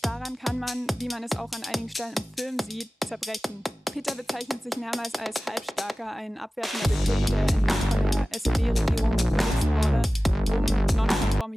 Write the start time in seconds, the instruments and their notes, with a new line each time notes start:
0.04 kick, closed hi-hat
0.25 closed hi-hat
0.46 kick, closed hi-hat
0.68 closed hi-hat, shaker
0.89 kick, closed hi-hat
1.00 closed hi-hat
1.10 closed hi-hat
1.31 kick, closed hi-hat
1.53 open hi-hat
1.64 closed hi-hat
1.74 kick, closed hi-hat
1.95 closed hi-hat, shaker
2.17 kick, closed hi-hat
2.38 closed hi-hat, shaker
2.59 kick, closed hi-hat
2.71 closed hi-hat
2.80 closed hi-hat
3.02 kick, closed hi-hat
3.23 open hi-hat
3.34 closed hi-hat
3.44 kick, closed hi-hat
3.65 kick, closed hi-hat
3.87 kick, closed hi-hat
4.08 kick, closed hi-hat, shaker
4.29 kick, closed hi-hat
4.41 closed hi-hat
4.51 kick, closed hi-hat
4.72 kick, closed hi-hat
4.93 kick, open hi-hat
5.05 closed hi-hat
5.14 kick, closed hi-hat
5.26 kick
5.36 kick, closed hi-hat, shaker
5.47 kick
5.57 kick, closed hi-hat
5.68 kick
5.78 kick, closed hi-hat, shaker
5.90 kick
6.63 snare
6.75 snare
6.85 wobble bass G1, kick, closed hi-hat, crash
7.06 wobble bass G1, closed hi-hat
7.27 wobble bass G1, closed hi-hat
7.48 kick, closed hi-hat, shaker
7.60 wobble bass G1
7.70 snare, clap, closed hi-hat
7.81 wobble bass G1, closed hi-hat
7.91 closed hi-hat
8.12 closed hi-hat
8.34 open hi-hat
8.45 wobble bass A#1, closed hi-hat
8.55 kick, closed hi-hat
8.76 closed hi-hat, shaker
8.88 wobble bass A#1, kick
8.98 closed hi-hat
9.19 closed hi-hat, shaker
9.30 wobble bass G1
9.40 snare, clap, closed hi-hat
9.52 wobble bass A1, closed hi-hat
9.61 wobble bass D2, closed hi-hat
9.83 closed hi-hat
10.04 kick, open hi-hat
10.15 closed hi-hat
10.25 wobble bass G1, kick, closed hi-hat
10.46 wobble bass G1, closed hi-hat
10.68 wobble bass G1, closed hi-hat
10.89 kick, closed hi-hat, shaker
11.01 wobble bass G1
11.10 snare, clap, closed hi-hat
11.22 wobble bass G1, closed hi-hat
11.32 closed hi-hat